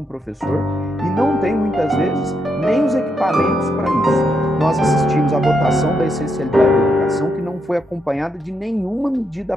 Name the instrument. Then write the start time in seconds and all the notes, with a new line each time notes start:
grand piano
0.41 G1 G2 A#5
0.99 A5
1.17 G3 D4 A#4 G5
1.74 F5
1.90 F#1 F#2 F#5
2.45 D5
2.63 A3 D4 A4 D#5
3.17 D5
3.29 D#6
3.33 F1 F2 G3 D4 B4 D6
3.86 C6
4.04 D#1 D#2 G3 C4 C5 A#5
4.61 A5
4.79 D1 D2 A3 C4 A4 G5
5.43 F5
5.65 D1 D2 A3 C4 A4 F#5
6.53 G1 D2 G3 A#3 D4 G4 A#5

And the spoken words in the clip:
o professor e não tem muitas vezes nem os equipamentos para isso. Nós assistimos à votação da essencialidade da educação que não foi acompanhada de nenhuma medida